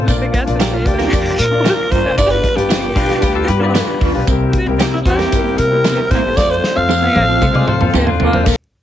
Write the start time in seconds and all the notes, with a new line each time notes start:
Already playing: F3
0.07 A#1 A#2 A#3 D4 F4 A#4 D5, kick, closed hi-hat, tambourine
0.34 kick, closed hi-hat
0.46 A#1 D4 F4 A#4 D5, closed hi-hat
0.60 D4 F4 G4 A#4, snare, closed hi-hat, tambourine
0.74 F4
0.85 D2 D4 F4 G4 A#4 D5, kick, closed hi-hat
0.99 D4 F4 A#4, snare, closed hi-hat
1.12 F2 D4 F4 A#4 D5, kick, closed hi-hat, tambourine
1.39 A#2 A#4, closed hi-hat
1.51 D4 F4 A#4 D5
1.64 D4 F4 A#4, snare, closed hi-hat, tambourine
1.91 G2 D4 F4 A#4 C5, kick, closed hi-hat
2.03 F1 D4 F4 A#4 D5
2.16 G1 G2 G3 B3 D4 F4 G4 B4 D5, kick, closed hi-hat, tambourine
2.31 B4
2.44 kick, closed hi-hat
2.55 G1 D4 F4 G4 B4, closed hi-hat
2.69 D4 F4 B4, snare, closed hi-hat, tambourine
2.95 B1 D4 F4 G4 B4, kick, closed hi-hat
3.09 D4 F4 B4, snare, closed hi-hat
3.20 D2 D4 F4 G4 B4, kick, closed hi-hat, tambourine
3.35 F4 A4
3.48 G2 G4 B4, closed hi-hat
3.60 D4 F4 G4 B4 D5
3.74 D4 F4 B4, snare, closed hi-hat, tambourine
4.01 D#2 D4 F4 B4, kick, open hi-hat
4.13 B1 D4 F4 G4 B4
4.26 C2 C3 A#3 C4 E4 G4 A#4, kick, closed hi-hat, tambourine
4.53 kick, closed hi-hat
4.66 C2 C4 E4 G4 A#4
4.79 C4 E4 G4 A#4, snare, closed hi-hat, tambourine
4.93 E4
5.05 E2 C4 E4 G4 C5, kick, closed hi-hat
5.19 C4 E4 A#4, snare, closed hi-hat
5.32 G1 C4 E4 G4 A#4, kick, closed hi-hat, tambourine
5.58 C3 A#4, closed hi-hat
5.71 C4 E4 G4 A#4
5.84 C4 E4 A#4, snare, closed hi-hat, tambourine
6.11 A2 C4 E4 A#4 C5, kick, snare, closed hi-hat
6.23 G1 C4 E4 G4 A4
6.36 F2 F3 A3 C4 F4 A4 C5 D5, kick, snare, tambourine
6.51 C5
6.64 snare
6.75 F2 C4 F4 A4 C5 F5
6.89 C4 F4 A4, high tom, tambourine
7.15 A1 C4 F4 A4 C5, high tom
7.28 C4 F4 A4
7.40 C2 C4 F4 A4 C5, kick, mid tom, tambourine
7.55 D5, mid tom
7.68 A4 C5, muted upright bass stroke, mid tom
7.79 F2 C4 F4 A4 C5, mid tom
7.94 D2 C4 D#4 F4 G4 A4, mid tom, tambourine
8.07 D4 F4, floor tom
8.20 D#2 C4 F4 A4, floor tom
8.32 F2 C4 F4 A4 C5, floor tom
8.44 A#1 A#2 F3 A#3 D4 F4 A4 A#4, kick, crash, tambourine